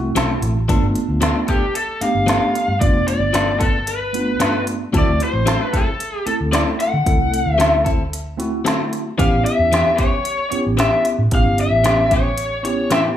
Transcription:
Already playing: C2 A3 C4 E4 F#4
0.15 B1 F#3 C4 E4 A4, snare, closed hi-hat
0.41 A1, closed hi-hat
0.68 F3 A3 B3 D4 F4 A4, kick, closed hi-hat
0.83 G1
0.95 closed hi-hat
1.09 D2
1.21 F3 B3 D4 A4, snare, closed hi-hat
1.47 B3 D4 G4 A4, kick, closed hi-hat
1.75 A4, closed hi-hat
2.01 A3 B3 D4 G4 F5, muted fingered electric bass stroke, closed hi-hat
2.15 G1
2.26 F3 B3 D4 A4, snare, closed hi-hat
2.55 closed hi-hat
2.68 G2
2.80 G1 A3 B3 D4 F4 D5, kick, closed hi-hat
2.94 F1
3.08 D5, closed hi-hat
3.20 G1
3.33 F3 B3 D4 A4, snare, closed hi-hat
3.60 B3 D4 A4, kick, closed hi-hat
3.87 B4, closed hi-hat
4.13 A3 B3 D4 F4, closed hi-hat
4.40 G2 F3 B3 D4 A4, snare, closed hi-hat
4.67 closed hi-hat
4.92 D2 F#3 A3 C4 E4 F#4 A4, kick, closed hi-hat
4.98 D5
5.08 D2
5.20 C5, closed hi-hat
5.33 A1
5.46 F#3 C4 E4 A4, snare, closed hi-hat
5.63 B4
5.73 C4 E4 A4, kick, closed hi-hat
6.00 closed hi-hat
6.26 A3 C4 E4 A4, muted fingered electric bass stroke, closed hi-hat
6.41 D2
6.52 F#3 C4 E4 A4 D5, snare, closed hi-hat
6.80 F#5, closed hi-hat
6.93 D3
7.06 D2 A3 C4 E4 A4, kick, closed hi-hat
7.19 C2
7.34 closed hi-hat
7.46 D2
7.52 E5
7.58 F#3 C4 E4 A4, snare, closed hi-hat
7.85 C4 E4 A4, kick, closed hi-hat
8.13 closed hi-hat
8.37 A3 C4 E4 F#4, closed hi-hat
8.65 D3 F#3 C4 E4 A4, snare, closed hi-hat
8.93 closed hi-hat
9.17 A1 E3 B3 C#4 E4 G4 F5, kick, closed hi-hat
9.32 A1
9.45 E5, closed hi-hat
9.59 E2
9.72 E3 B3 C#4 G4, snare, closed hi-hat
9.97 B3 C#4 G4 C#5, kick, closed hi-hat
10.25 closed hi-hat
10.50 B3 C#4 E4 G4 C#5, muted fingered electric bass stroke, closed hi-hat
10.66 A1
10.77 E3 B3 C#4 G4 E5, snare, closed hi-hat
11.05 closed hi-hat
11.18 A2
11.31 A1 B3 C#4 E4 G4 F5, kick, closed hi-hat
11.45 G1
11.58 E5, closed hi-hat
11.71 A1
11.84 E3 B3 C#4 G4, snare, closed hi-hat
12.11 B3 C#4 G4 C#5, kick, closed hi-hat
12.38 closed hi-hat
12.63 B3 C#4 E4 G4 C#5, closed hi-hat
12.90 A2 E3 B3 C#4 G4 E5, snare, closed hi-hat

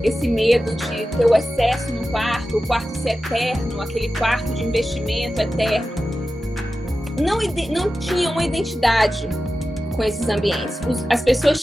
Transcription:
Already playing: D#3 F#3 A#3 C#4 D#4 F#4 A#4 C#5 C#7
0.06 D#2, closed hi-hat
0.21 kick, cabasa
0.38 cabasa
0.50 D#2 F#3 A#3 C#4 D#4 C5, closed hi-hat, cabasa
0.67 closed hi-hat, low conga
0.80 F#3 A#3 C#4 D#4 C5 D#5, clap, cabasa
0.98 closed hi-hat, cabasa
1.11 D#2 F#3 A#3 C#4 D#4 A#4 C#5, closed hi-hat, low conga, cabasa
1.28 closed hi-hat
1.43 cabasa
1.58 A#1, cabasa
1.73 clap, closed hi-hat, cabasa
1.88 closed hi-hat
2.00 D#2 F#3 A#3 C#4, kick
2.04 D#4 A#4, cabasa
2.20 cabasa
2.33 kick, closed hi-hat, cabasa
2.49 D#2, closed hi-hat
2.63 kick, cabasa
2.77 F#3 A#3 C#4 D#4 C5, closed hi-hat, cabasa
2.94 D#2, closed hi-hat, cabasa
3.10 closed hi-hat
3.25 clap, cabasa
3.40 closed hi-hat, low conga, cabasa
3.53 C#2 C#3 F3 A#3 C#4 D#4 F4 G#4 A#4, kick, closed hi-hat, low conga, cabasa
3.70 closed hi-hat
3.86 cabasa
4.00 G#1, cabasa
4.16 D#5, clap, closed hi-hat, cabasa
4.32 closed hi-hat
4.42 C#2 F3 A#3 C#4
4.47 D#4 G#4, cabasa
4.61 kick, cabasa
4.75 C#5, kick, closed hi-hat, cabasa
4.91 C#2, closed hi-hat
5.06 kick, cabasa
5.22 cabasa
5.34 C#2 F3 A#3 C#4 D#4 A#4 C5, closed hi-hat, cabasa
5.52 closed hi-hat, low conga
5.65 F3 A#3 C#4 D#4 A#4, clap, cabasa
5.83 closed hi-hat, cabasa
5.95 C#2 F3 A#3 C#4 D#4 G#4 A#4, closed hi-hat, low conga, cabasa
6.12 closed hi-hat
6.28 cabasa
6.43 G#1, cabasa
6.57 clap, closed hi-hat, cabasa
6.73 closed hi-hat
6.84 C#2 F3 A#3 C#4, kick, cabasa
6.90 D#4 G#4
7.04 cabasa
7.18 kick, closed hi-hat, cabasa
7.33 C#2, closed hi-hat
7.48 kick, cabasa
7.64 closed hi-hat, cabasa
7.77 C#2 F3 A#3 C#4 D#4 A#4, closed hi-hat, cabasa
7.95 closed hi-hat
8.07 F3 A#3 C#4 D#4 A#4, clap, cabasa
8.25 closed hi-hat, low conga, cabasa
8.38 D#2 D#3 F#3 A#3 C#4 D#4 F#4 A#4, kick, closed hi-hat, low conga, cabasa
8.55 closed hi-hat
8.71 cabasa
8.85 A#1, cabasa
9.01 D#5, clap, closed hi-hat, cabasa
9.16 closed hi-hat
9.27 D#2 F#3 A#3 C#4
9.32 D#4 A#4, cabasa
9.46 kick, cabasa
9.61 D#5, kick, closed hi-hat, cabasa
9.76 D#2, closed hi-hat
9.91 kick, cabasa
10.08 cabasa
10.19 D#2 F#3 A#3 C#4 D#4 C5, closed hi-hat, cabasa
10.37 closed hi-hat, low conga
10.50 F#3 A#3 C#4 D#4 C5, clap, cabasa
10.68 closed hi-hat, cabasa
10.80 D#2 F#3 A#3 C#4 D#4 A#4, closed hi-hat, low conga, cabasa
10.98 closed hi-hat
11.14 cabasa
11.28 A#1, closed hi-hat, cabasa
11.43 clap, closed hi-hat, cabasa

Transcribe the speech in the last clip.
esse medo de ter o excesso no quarto, o quarto ser eterno, aquele quarto de investimento eterno. Não, não tinha uma identidade com esses ambientes. Os, as pessoas